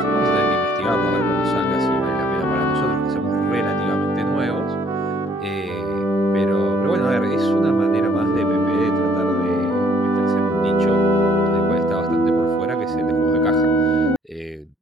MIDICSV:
0, 0, Header, 1, 6, 480
1, 0, Start_track
1, 0, Key_signature, 1, "major"
1, 0, Tempo, 798935
1, 493, Time_signature, 3, 2, 24, 8
1, 1454, Tempo, 817439
1, 4334, Tempo, 793651
1, 8468, End_track
2, 0, Start_track
2, 0, Title_t, "Trumpet"
2, 0, Program_c, 0, 56
2, 21, Note_on_c, 0, 74, 76
2, 486, Note_off_c, 0, 74, 0
2, 496, Note_on_c, 0, 71, 68
2, 733, Note_on_c, 0, 69, 62
2, 742, Note_off_c, 0, 71, 0
2, 1206, Note_off_c, 0, 69, 0
2, 1210, Note_on_c, 0, 67, 51
2, 1448, Note_off_c, 0, 67, 0
2, 1455, Note_on_c, 0, 66, 59
2, 1758, Note_off_c, 0, 66, 0
2, 1934, Note_on_c, 0, 67, 59
2, 2873, Note_off_c, 0, 67, 0
2, 3372, Note_on_c, 0, 74, 46
2, 6233, Note_off_c, 0, 74, 0
2, 6259, Note_on_c, 0, 76, 49
2, 7509, Note_off_c, 0, 76, 0
2, 7697, Note_on_c, 0, 78, 50
2, 8468, Note_off_c, 0, 78, 0
2, 8468, End_track
3, 0, Start_track
3, 0, Title_t, "Trumpet"
3, 0, Program_c, 1, 56
3, 22, Note_on_c, 1, 66, 56
3, 487, Note_off_c, 1, 66, 0
3, 497, Note_on_c, 1, 67, 44
3, 798, Note_off_c, 1, 67, 0
3, 975, Note_on_c, 1, 64, 49
3, 1456, Note_on_c, 1, 62, 44
3, 1465, Note_off_c, 1, 64, 0
3, 1923, Note_off_c, 1, 62, 0
3, 1927, Note_on_c, 1, 62, 40
3, 2354, Note_off_c, 1, 62, 0
3, 2411, Note_on_c, 1, 62, 43
3, 2636, Note_off_c, 1, 62, 0
3, 2653, Note_on_c, 1, 64, 45
3, 2884, Note_off_c, 1, 64, 0
3, 2888, Note_on_c, 1, 66, 47
3, 3125, Note_off_c, 1, 66, 0
3, 3128, Note_on_c, 1, 67, 41
3, 3365, Note_off_c, 1, 67, 0
3, 3368, Note_on_c, 1, 71, 41
3, 4791, Note_off_c, 1, 71, 0
3, 4817, Note_on_c, 1, 69, 41
3, 5776, Note_on_c, 1, 71, 48
3, 5785, Note_off_c, 1, 69, 0
3, 8468, Note_off_c, 1, 71, 0
3, 8468, End_track
4, 0, Start_track
4, 0, Title_t, "French horn"
4, 0, Program_c, 2, 60
4, 18, Note_on_c, 2, 62, 45
4, 321, Note_off_c, 2, 62, 0
4, 497, Note_on_c, 2, 62, 50
4, 971, Note_on_c, 2, 60, 45
4, 980, Note_off_c, 2, 62, 0
4, 1449, Note_off_c, 2, 60, 0
4, 1453, Note_on_c, 2, 60, 44
4, 1932, Note_on_c, 2, 59, 47
4, 1941, Note_off_c, 2, 60, 0
4, 3184, Note_off_c, 2, 59, 0
4, 3368, Note_on_c, 2, 55, 66
4, 4065, Note_off_c, 2, 55, 0
4, 4091, Note_on_c, 2, 59, 48
4, 4329, Note_off_c, 2, 59, 0
4, 4332, Note_on_c, 2, 64, 66
4, 4819, Note_on_c, 2, 62, 60
4, 4828, Note_off_c, 2, 64, 0
4, 5539, Note_on_c, 2, 60, 50
4, 5548, Note_off_c, 2, 62, 0
4, 5777, Note_on_c, 2, 59, 61
4, 5786, Note_off_c, 2, 60, 0
4, 6254, Note_off_c, 2, 59, 0
4, 6258, Note_on_c, 2, 55, 70
4, 6983, Note_on_c, 2, 59, 56
4, 6992, Note_off_c, 2, 55, 0
4, 7220, Note_off_c, 2, 59, 0
4, 7223, Note_on_c, 2, 64, 62
4, 7527, Note_off_c, 2, 64, 0
4, 7706, Note_on_c, 2, 63, 80
4, 8420, Note_on_c, 2, 60, 63
4, 8429, Note_off_c, 2, 63, 0
4, 8468, Note_off_c, 2, 60, 0
4, 8468, End_track
5, 0, Start_track
5, 0, Title_t, "Trombone"
5, 0, Program_c, 3, 57
5, 16, Note_on_c, 3, 57, 50
5, 320, Note_off_c, 3, 57, 0
5, 494, Note_on_c, 3, 55, 48
5, 947, Note_off_c, 3, 55, 0
5, 974, Note_on_c, 3, 55, 45
5, 1453, Note_on_c, 3, 50, 43
5, 1462, Note_off_c, 3, 55, 0
5, 1925, Note_off_c, 3, 50, 0
5, 1929, Note_on_c, 3, 50, 41
5, 3159, Note_off_c, 3, 50, 0
5, 3376, Note_on_c, 3, 55, 44
5, 4795, Note_off_c, 3, 55, 0
5, 4817, Note_on_c, 3, 57, 42
5, 5780, Note_on_c, 3, 55, 44
5, 5789, Note_off_c, 3, 57, 0
5, 6248, Note_off_c, 3, 55, 0
5, 6252, Note_on_c, 3, 59, 49
5, 8468, Note_off_c, 3, 59, 0
5, 8468, End_track
6, 0, Start_track
6, 0, Title_t, "Tuba"
6, 0, Program_c, 4, 58
6, 0, Note_on_c, 4, 36, 51
6, 302, Note_off_c, 4, 36, 0
6, 493, Note_on_c, 4, 35, 47
6, 946, Note_off_c, 4, 35, 0
6, 969, Note_on_c, 4, 36, 52
6, 1455, Note_on_c, 4, 38, 45
6, 1464, Note_off_c, 4, 36, 0
6, 1928, Note_off_c, 4, 38, 0
6, 1931, Note_on_c, 4, 43, 42
6, 3160, Note_off_c, 4, 43, 0
6, 3374, Note_on_c, 4, 43, 45
6, 4816, Note_on_c, 4, 42, 46
6, 4825, Note_off_c, 4, 43, 0
6, 5772, Note_off_c, 4, 42, 0
6, 5776, Note_on_c, 4, 43, 49
6, 6254, Note_on_c, 4, 40, 48
6, 6263, Note_off_c, 4, 43, 0
6, 7531, Note_off_c, 4, 40, 0
6, 7700, Note_on_c, 4, 39, 47
6, 8468, Note_off_c, 4, 39, 0
6, 8468, End_track
0, 0, End_of_file